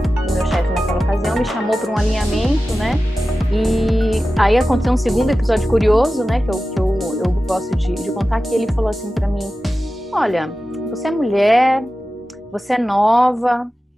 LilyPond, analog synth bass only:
\new Staff \with { instrumentName = "Analog synth bass" } { \clef bass \time 4/4 \key ges \major \tempo 4 = 125 r8 ees,,16 ees,,16 r8 ees,,16 ees,,16 r8 ees,16 ees,,16 r4 | r8 ees,,16 ees,,16 r8 ees,,16 ees,,16 r8 ees,,16 ees,,16 r8 ees,,16 ees,,16 | r8 ees,,16 ees,,16 r8 ees,,16 ees,,16 r8 ees,,16 ees,,16 r8 ees,,16 ees,,16 | r1 |
r1 | r1 | r1 | }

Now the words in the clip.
do meu chefe naquela ocasião, me chamou para um alinhamento, né? E aí aconteceu um segundo episódio curioso, né, que eu, que eu, eu gosto de, de contar, que ele falou assim para mim: Olha, você é mulher, você é nova,